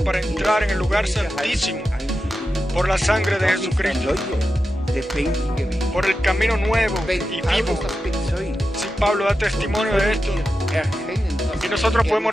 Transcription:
Already playing: C#4 E5
0.00 A1 B4
0.14 closed hi-hat
0.22 A3 E4 G#4 C#5, open hi-hat
0.32 F#4
0.37 E1, cross-stick
0.46 A3 E4 G#4 C#5, clap
0.57 A1 B4, cross-stick
0.69 A3 E4 G#4 C#5, open hi-hat
0.83 C#5, kick, closed hi-hat
0.92 C#5, closed hi-hat
1.16 A3 E4 G#4 C#5, kick, open hi-hat
1.30 A3 E4 G#4 C#5, closed hi-hat
1.39 clap
1.53 A1, closed hi-hat
1.62 A3 E4 F#4 C#5, open hi-hat
1.85 F#1 E5, kick, closed hi-hat
2.00 closed hi-hat
2.09 A3 E4 F#4 C#5, open hi-hat
2.23 C#2
2.32 A3 E4 F#4 C#5, clap
2.46 F#1
2.55 A3 E4 F#4 C#5, open hi-hat
2.69 E5, closed hi-hat
2.78 closed hi-hat
2.93 cross-stick
3.02 F#2 A3 E4 F#4 C#5 G#5, kick, cross-stick, open hi-hat
3.16 A3 E4 F#4 C#5 F#5, closed hi-hat
3.25 F#5, clap
3.39 F#2, closed hi-hat
3.48 B3 E4 F#4 D#5, cross-stick, open hi-hat
3.71 C#2 D#5, kick, closed hi-hat
3.86 closed hi-hat
3.95 B3 E4 F#4 D#5, open hi-hat
4.09 G#1, cross-stick
4.18 B3 E4 F#4 D#5, clap
4.32 C#2 C#5, cross-stick
4.41 B3 E4 F#4 C#5 D#5, open hi-hat
4.56 kick, closed hi-hat
4.65 closed hi-hat
4.88 B3 E4 F#4 B4 D#5, kick, open hi-hat
5.02 closed hi-hat
5.11 G#1, clap
5.25 G#1 B3 E4 F#4 D#5, closed hi-hat
5.34 open hi-hat
5.48 B3 E4 F#4 D#5
5.57 B1 E5, kick, closed hi-hat
5.72 closed hi-hat
5.81 A3 E4 F#4 B4, open hi-hat
5.95 F#1
6.04 A3 E4 F#4 B4, clap
6.18 B1
6.27 A3 E4 F#4 B4, open hi-hat
6.31 E5
6.42 E5, closed hi-hat
6.51 closed hi-hat
6.65 cross-stick
6.74 F#1 A3 E4 F#4 B4 C#5, kick, cross-stick, open hi-hat
6.88 A3 E4 F#4 B4 C#5, closed hi-hat
6.97 clap
7.11 F#1, closed hi-hat
7.20 A3 E4 G#4 C#5, cross-stick, open hi-hat
7.43 A1 B4, kick, closed hi-hat
7.58 closed hi-hat
7.67 A3 E4 G#4 C#5, open hi-hat
7.81 E1, cross-stick
7.90 A3 E4 G#4 C#5, clap
8.04 A1, cross-stick
8.13 A3 E4 G#4 C#5, open hi-hat
8.28 C#5, kick, closed hi-hat
8.37 C#5, closed hi-hat
8.60 A3 E4 G#4 C#5, kick, open hi-hat
8.74 A3 E4 G#4 C#5, closed hi-hat
8.83 clap
8.97 A1, closed hi-hat
9.06 A3 E4 F#4 C#5, open hi-hat
9.30 F#1 E5, kick, closed hi-hat
9.44 closed hi-hat
9.53 A3 E4 F#4 C#5, open hi-hat
9.67 C#2
9.76 A3 E4 F#4 C#5, clap
9.90 F#1
9.99 A3 E4 F#4 C#5, open hi-hat
10.14 E5, closed hi-hat
10.23 closed hi-hat
10.37 cross-stick
10.46 F#2 A3 E4 F#4 C#5 G#5, kick, cross-stick, open hi-hat
10.60 A3 E4 F#4 C#5 F#5, closed hi-hat
10.69 F#5, clap
10.83 F#2, closed hi-hat
10.92 B3 E4 F#4 D#5, cross-stick, open hi-hat
11.16 C#2, kick, closed hi-hat
11.30 closed hi-hat
11.39 B3 E4 F#4 D#5, open hi-hat
11.53 G#1, cross-stick
11.62 B3 E4 F#4 D#5, clap
11.76 C#2 C#5, cross-stick, closed hi-hat
11.85 B3 E4 F#4 C#5 D#5, open hi-hat
12.00 kick, closed hi-hat

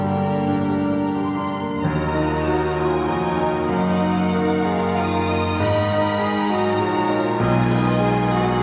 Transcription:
Already playing: G1 G2 G3 A#3 G4 A#4 D5
0.05 D3
0.25 A#3
0.47 A1 A2 D4
0.69 G4
0.94 D4
1.16 F1 F2 G4 C6
1.38 D4
1.61 A#3
1.81 D#2 F#3 A#3 D#4 F#4 A#4 D#5 A#5
2.15 F3 D#4
2.45 D#3 F#4 A#4
2.77 F#3 F4 G#5
3.07 F1 F2 F3 D#4 F#4
3.38 D#3 D#4
3.68 F#1 F#2 D#3 D#4 A#4 D#5 F#5
4.00 F#3 D#4
4.30 D#3 D#4 A#4 F#5
4.63 F4 G#4 F5
4.97 D#3 A#4 F5 D#6
5.28 D#4 D#5
5.58 G#1 G#2 D#3 G#3 D#4 D#5 B5
5.92 D#4
6.18 G#3 D#4 G#4 D#5
6.49 F#3 F#4 A#5
6.79 A#1 A#2 F3 F#4 G#4 C#5
7.09 D#4 F4
7.39 B1 B2 D#3 D#4 G#4 D#5 G#5
7.71 D#4 B4
8.00 D#3 G#4
8.29 F#3 F#4 F#5

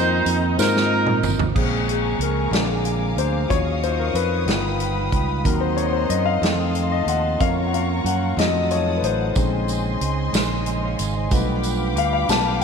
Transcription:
Already playing: F2 D#3 A#3 C4 D#4 F4 A#4 C5
0.26 F2, closed hi-hat
0.58 G#2 C4 D#4 F4 A#4 C5, snare, tambourine
0.77 snare
1.07 mid tom
1.23 G#1, mid tom, tambourine
1.39 floor tom
1.55 A#1 C#3 F3 G#3 A#3 C4 G#4 F5 G#5 A#5 C#6, kick, crash
1.89 G#4, closed hi-hat
2.19 C#2 A#4, closed hi-hat
2.51 A#1 D3 F3 G#3 A#3 C4 D4 G#4 D6, snare, closed hi-hat
2.85 closed hi-hat
3.17 D2 C5, closed hi-hat
3.49 D#2 D#3 F3 F#3 C#4 D#4 F4 C#5 D#5 C#6 D#6, kick, closed hi-hat
3.83 C5, closed hi-hat
3.99 A#4
4.14 F2 B4, closed hi-hat
4.46 G1 D#3 F3 G3 B3 D#4 F4 B4 G5 B5, snare, closed hi-hat
4.80 closed hi-hat
5.12 C#2, kick, closed hi-hat
5.44 D#2 D#3 F#3 A#3 C4 D#4 A#4 D#5 F#5 A#5 C6, kick, closed hi-hat
5.61 C5
5.77 C#5, closed hi-hat
5.93 C5
6.09 F#2 D#5, closed hi-hat
6.25 F5
6.41 F2 D#3 F3 A3 C4 D#4 F4 A4 A5 C6, snare, closed hi-hat
6.75 closed hi-hat
6.92 D#5
7.06 D#2 F#5, closed hi-hat
7.40 F2 F3 A#3 C#4 A#4 C#5 F5 A#5 C#6, kick, closed hi-hat
7.67 F#5
7.74 F5, closed hi-hat
8.04 F#2 F#5, closed hi-hat
8.37 F2 F#3 A3 D#4 F4 G#4 D#5 F#5 A5 D#6, snare, closed hi-hat
8.47 A4
8.71 C#5, closed hi-hat
8.97 B4
9.02 A1 C5, closed hi-hat
9.35 A#1 G#3 C4 C#4 D#4 D#5 G#5 C6, kick, closed hi-hat, tambourine
9.40 C#3 C5
9.68 closed hi-hat, tambourine
10.01 C#2, closed hi-hat
10.33 A#1, snare, closed hi-hat, tambourine
10.66 C5 D#5, closed hi-hat
10.85 C#5 F5
10.99 G#1 F5 G#5, closed hi-hat, tambourine
11.16 C5 D#5
11.31 B1 F3 G3 A3 B3 D4 F4 B4 F5 G5 B5 D6, kick, closed hi-hat, tambourine
11.63 closed hi-hat, tambourine
11.96 D2 F5, closed hi-hat
12.13 F5
12.28 B1 F3 A3 B3 A5, snare, closed hi-hat, tambourine

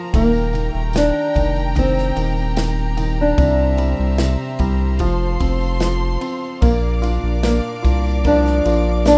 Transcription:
Already playing: F3 F4 A#4 C5 A#5
0.13 D#1 D#3 A#3 G4 G5, kick, ride, tambourine
0.33 tambourine
0.53 D#3, ride, tambourine
0.72 D#1 A3
0.93 D#3, snare, ride, tambourine
0.98 D4
1.34 F1 D#3, kick, ride, tambourine
1.55 tambourine
1.75 D#3 C4, kick, ride, tambourine
1.95 snare, tambourine
2.16 D#1 D#3, ride, tambourine
2.37 tambourine
2.56 D#3, snare, ride, tambourine
2.97 D#3, ride, tambourine
3.21 D4
3.37 C2 C3 C5 E5, kick, ride, tambourine
3.77 G3, ride, tambourine
3.99 C2
4.18 C3, snare, ride, tambourine
4.59 C2 G3, kick, ride, tambourine
4.99 F1 F3 A4 F5 C6, kick, ride, tambourine
5.40 F1 C4, kick, ride, tambourine
5.61 tambourine
5.80 F3, snare, ride, tambourine
6.21 C4, ride, tambourine
6.61 A#1 A#2 A#3 A#4 D5 D6, kick, ride, tambourine
7.02 D4 F4, ride, tambourine
7.23 A#1
7.42 A#3, snare, ride, tambourine
7.82 C2 D4 F4, kick, ride, tambourine
8.05 tambourine
8.24 F3 A#3 D4, kick, ride, tambourine
8.44 snare, tambourine
8.65 A#1 F4 A#4, ride, tambourine
9.05 A#3 D4, snare, ride, tambourine

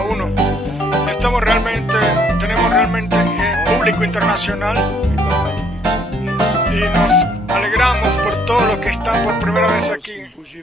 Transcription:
Already playing: G4 C5
0.10 G1 G2
0.37 D3 G3 B3 D4 G4 D5 G5
0.52 B3 G4
0.65 D2 D3
0.80 G4
0.92 D3 G3 B3 D4 G4 B4 D5 G5
1.07 B3 G4 D#5
1.19 F1 F2
1.46 D#3 A3 C4 D#4 F4 A4 F5 C6
1.61 C4 F4
1.74 C2 C3
1.89 D5
2.01 D#3 A3 C4 D#4 F4 A4 D#5 F5 C6
2.16 C4 F4 E5
2.29 F1 F2 D5
2.44 D#5
2.56 F3 A#3 D4 F4 A#4 D5 F5 A#5
2.71 F#5
2.83 A#1 F3 F5
3.11 F3 A#3 D4 F4 A#4 D5 A#5
3.25 D4 F4 C6
3.38 F1 F2 A#5
3.53 G#5
3.65 F3 A#3 D4 F4 A#4 D5 G5 A#5
3.81 D4 F4 E5
3.93 A#1 F3 F5
4.08 A#4
4.20 F2 A#3 D4 F4 A#4 D5 A#5
4.35 F5
4.47 G1 G2
4.75 D3 G3 B3 D4 G4 D5 G5
4.90 B3 G4
5.02 D2 G#2
5.18 G4
5.30 G2 B3 D4 G4 B4 D5 G5
5.45 D#5
5.57 F1 F2
5.84 D#3 A3 C4 D#4 F4 A4 F5 C6
5.99 C4 F4
6.12 C2 C3
6.27 D5
6.39 D#3 A3 C4 D#4 F4 A4 D#5 F5 C6
6.54 C4 F4 E5
6.66 F1 F2 D5
6.82 D#5
6.94 F3 A#3 D4 F4 A#4 D5 F5 A#5
7.09 D4 F4 F#5
7.21 A#1 G#2 F5
7.48 A#2 A#3 D4 F4 A#4 D5 A#5
7.64 C6
7.76 C2 C3 C6
7.86 G5
7.94 D#5
8.03 D#3 G3 C4 G4 C5 D#5 G5
8.18 D5
8.29 G1 G2 D#5
8.58 D#3 G3 C4 G4 D#5 G5
8.85 A#1 A#2 A#3
9.01 D4
9.12 D3 A#3 D4 F4 G4 D5 A#5
9.29 A#4
9.40 F2 A#4
9.56 C5
9.67 D3 A#3 D4 F4 A#4 D5 A#5
9.83 D4 F4 D5

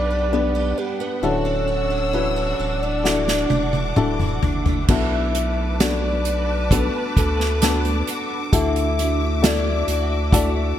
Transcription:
Already playing: B1 G3 B3 D4 G4 B4 D5 F#5
0.11 D4
0.32 B3 D4 G4 B4
0.55 G4
0.78 D4 G4
1.00 B3 B4
1.22 D1 D3 D4 E4 F#4 A4 C#5 E6
1.45 D4
1.68 F#4
1.90 D4
2.13 E3 D4 E4 F#4 B4
2.36 F#4
2.59 D1 D4
2.82 A3 D5
3.04 D3 D4 E4 F#4 A4 D6, snare
3.28 D4, snare
3.50 E1 F#4, high tom
3.73 D4, high tom
3.96 D1 E3 D4 E4 F#4 A4, mid tom
4.20 F#4, mid tom
4.43 F#1 D4, floor tom
4.66 A3, floor tom
4.88 B1 B2 B3 D4 F#4 A4 B4 E5 A5 D6, kick, crash
5.35 A3, closed hi-hat
5.80 B3 D4 F#4 A4 D5, snare, closed hi-hat
6.25 F#4, closed hi-hat
6.71 A3 B3 D4 F#4 A4 B4, kick, closed hi-hat
7.17 D2 F#4 A4, kick, closed hi-hat
7.40 snare
7.62 B3 D4 F#4 A4, snare, closed hi-hat
7.85 closed hi-hat
8.07 F#4, closed hi-hat
8.52 D2 D3 D4 E4 F#4 A4 E5, kick, closed hi-hat
8.76 closed hi-hat
8.99 A3, closed hi-hat
9.42 D4 E4 F#4 A4 D5, snare, closed hi-hat
9.88 D2 F#4, closed hi-hat
10.32 A3 D4 E4 F#4 A4 D5, kick, closed hi-hat

